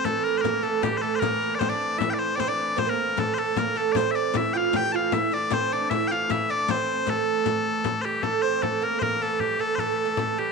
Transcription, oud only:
\new Staff \with { instrumentName = "Oud" } { \time 3/4 \key a \phrygian \tempo 4 = 154 a4 bes8 a8 g8 a8 | bes4 c'16 d'8. e'4 | c'16 d'8. c'16 bes8. a8 a8 | bes8 a8 c'4 e'8 f'8 |
g'8 f'8 e'8 d'8 c'8 d'8 | e'8 f'8 e'8 d'8 c'4 | a2 r8 g8 | a8 c'8 a8 bes8 bes8 a8 |
g8 a8 \tuplet 3/2 { a8 a8 a8 } a8 g8 | }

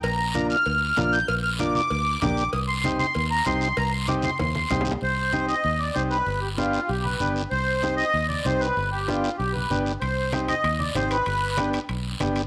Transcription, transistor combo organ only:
\new Staff \with { instrumentName = "Transistor combo organ" } { \time 4/4 \key c \minor \tempo 4 = 192 r4 <bes d' f'>8 r4. <bes d' f'>8 r8 | r4 <bes d' f'>8 r4. <bes d' g'>8 r8 | r4 <c' ees' g'>8 r4. <c' ees' g'>8 r8 | r4 <c' ees' g'>8 r4. <c' ees' g'>8 r8 |
r4 <c' ees' g'>8 r4. <c' ees' g'>8 r8 | r4 <b d' g'>8 r4. <b d' g'>8 r8 | r4 <c' ees' g'>8 r4. <c' ees' g'>8 r8 | r4 <b d' g'>8 r4. <b d' g'>8 r8 |
r4 <c' ees' g'>8 r4. <c' ees' g'>8 r8 | r4 <b d' g'>8 r4. <b d' g'>8 r8 | }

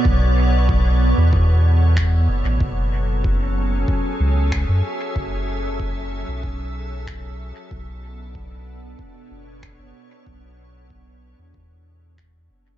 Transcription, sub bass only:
\new Staff \with { instrumentName = "Sub bass" } { \clef bass \time 4/4 \key b \dorian \tempo 4 = 94 b,,4.~ b,,16 e,4.~ e,16 fis,,16 a,,16 | fis,,2 r8 cis,8. fis,16 r8 | fis,,4.~ fis,,16 b,,2 r16 | b,,2 r8 fis,,8. fis,,16 r8 |
b,,4.~ b,,16 e,4.~ e,16 fis,,8 | }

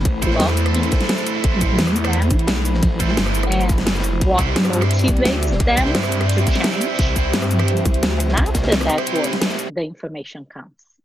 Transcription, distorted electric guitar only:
\new Staff \with { instrumentName = "Distorted electric guitar" } { \time 4/4 \key c \major \tempo 4 = 173 r8 <e' a' c''>4~ <e' a' c''>16 <e' a' c''>2~ <e' a' c''>16~ | <e' a' c''>8 <e' a' c''>8 r8. <e' a' c''>16 r2 | r8 <e' a' c''>4~ <e' a' c''>16 r2 r16 | r8 <e' g' c''>8 r8. <e' g' c''>16 r2 |
r8 <e' g' c''>4~ <e' g' c''>16 <e' g' c''>2~ <e' g' c''>16~ | <e' g' c''>8 <e' g' c''>8 r8. <e' g' c''>16 r2 | r4. r16 <e' g' c''>4 r4 r16 | }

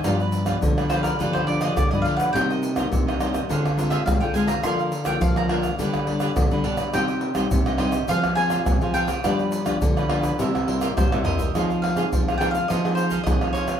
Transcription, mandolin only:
\new Staff \with { instrumentName = "Mandolin" } { \time 4/4 \key c \minor \tempo 4 = 104 r4. c''16 bes'16 b'16 c''16 d''16 ees''16 d''16 ees''16 f''16 fis''16 | g''8 r2 r16 e''16 f''16 g''16 aes''16 bes''16 | c'''8. g''16 f''16 bes''16 r2 r8 | g''4. ees''8 f''8 aes''4 g''8~ |
g''4 r2 c''8 ees''8~ | \key f \minor ees''8 f''4 g''16 f''16 ees''8 c''8 ees''8 des''8 | }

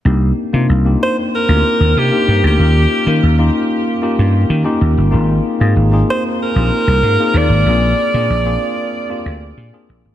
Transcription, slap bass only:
\new Staff \with { instrumentName = "Slap bass" } { \clef bass \time 4/4 \key c \minor \tempo 4 = 95 c,8 r16 c16 c,8 r8. d,16 r16 ees,16 c16 r16 g,16 d,16 | ees,8 r16 ees16 ees,8 r4 g,8 ees16 r16 ees,16 g,,16 | aes,,8 r16 aes,16 aes,,8 r8. bes,,16 r16 c,16 aes,16 r16 ees,16 aes,,16 | bes,,8 r16 bes,16 bes,,8 r4 d,8 bes,16 r16 bes,,16 aes,,16 | }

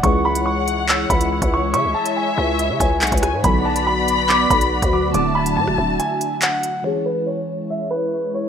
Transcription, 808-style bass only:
\new Staff \with { instrumentName = "808-style bass" } { \clef bass \time 4/4 \key cis \phrygian \tempo 4 = 141 cis,2~ cis,8 cis,8. cis,8. | cis16 cis,16 r4 cis,8. cis16 cis,8 b,,16 cis,8 gis,16 | b,,2~ b,,8 b,,8. d,8. | d,,4 a,16 d,,16 d,,8 r2 |
r1 | }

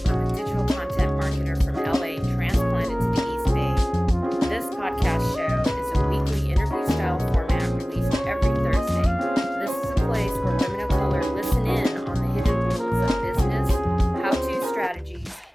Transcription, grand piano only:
\new Staff \with { instrumentName = "Grand piano" } { \time 4/4 \key bes \minor \tempo 4 = 97 << { r1 | r1 | r2 r8 bes''16 b''16 <f' bes' gis''>16 <fis' b' fis''>16 <gis' cis'' dis''>16 <bes' dis''>16~ | <bes' dis''>16 r2. r8. |
r1 | r1 | } \\ { <cis' dis' fis' gis'>4 r8 <cis' dis' fis' gis'>8. r8 <cis' dis' fis' gis'>8. r8 | <bes des' f' aes'>4 r8 <c' des' f' aes'>8. r8 <c' des' f' aes'>8. r8 | <cis' dis' fis' gis'>4 r8 <cis' dis' fis' gis'>8. r8 <cis' dis' fis' gis'>8. r8 | <c' des' f' aes'>4 r8 <bes des' f' aes'>8. r8 <c' des' f' aes'>8. r8 |
<cis' dis' fis' gis'>4 r8 <cis' dis' fis' g' gis'>8. r8 <cis' dis' fis' gis'>8. r8 | <bes des' f' aes'>4 r8 <c' des' f' ges' aes'>8. r8 <c' des' f' aes'>8. r8 | } >> }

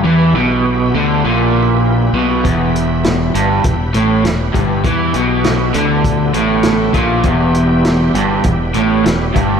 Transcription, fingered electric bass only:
\new Staff \with { instrumentName = "Fingered electric bass" } { \clef bass \time 4/4 \key e \minor \tempo 4 = 100 e,8 b,,4 d,8 ais,,4. b,,8 | e,,4. g,,8 e,,8 a,,8 e,,8 g,,8 | e,8 b,,4 d,4 a,,4 ais,,8 | e,,4. g,,8 e,,8 a,,8 e,,8 g,,8 | }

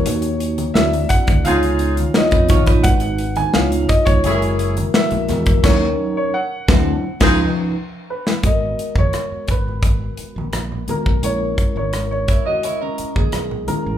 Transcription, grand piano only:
\new Staff \with { instrumentName = "Grand piano" } { \time 4/4 \key gis \minor \tempo 4 = 86 cis''4 e''8 fis''8 eis''4 dis''4 | fis''8. gis''16 eis''8 dis''16 cis''4 r16 e''4 | cis''8. cis''16 fis''2~ fis''8 b'8 | dis''8. cis''8. b'2 ais'8 |
cis''8. cis''8 cis''8 dis''4.~ dis''16 ais'8 | }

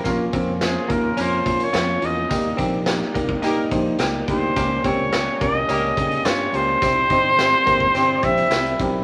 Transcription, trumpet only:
\new Staff \with { instrumentName = "Trumpet" } { \time 4/4 \key bes \dorian \tempo 4 = 106 r4 aes'8 bes'8 c''8. des''8. ees''8~ | ees''8 r2. c''8~ | c''8 des''4 ees''4. des''8 c''8~ | c''2~ c''8 e''4 r8 | }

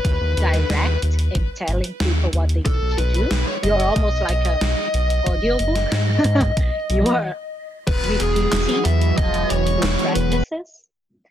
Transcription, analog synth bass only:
\new Staff \with { instrumentName = "Analog synth bass" } { \clef bass \time 4/4 \key e \major \tempo 4 = 92 dis,16 dis,16 dis,8 dis,8 dis,8 gis,,16 r16 gis,,16 r16 dis,8 dis,8 | b,,16 b,,16 b,,8 b,,16 r16 fis,,8 b,,8 b,,8 b,,16 r16 b,,8 | fis,,16 fis,,16 fis,,8 gis,8 gis,8 b,,16 r16 b,,16 r4 r16 | e,,16 e,,16 e,,8 e,,16 r16 e,8 e,,8 e,,8 e,,16 r16 e,,8 | }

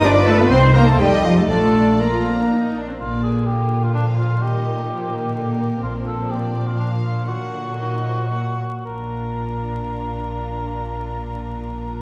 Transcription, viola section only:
\new Staff \with { instrumentName = "Viola section" } { \time 3/4 \key bes \major \tempo 4 = 121 << { b'4 c''4 a'8 g'8 | f'4 f'8 c'16 d'16 ees'8 d'16 c'16 | bes2 f4 | g8 a8 bes4 bes4 |
bes2 f4 | ges2 bes8 r8 | r2. | r2. | } \\ { f'4 ees'4 ees'4 | d'4 r2 | d2. | ees4 f8 ees8 d8 ees8 |
f2. | ees8 d8 ees8 f8 ges8 r8 | d'2.~ | d'2. | } >> }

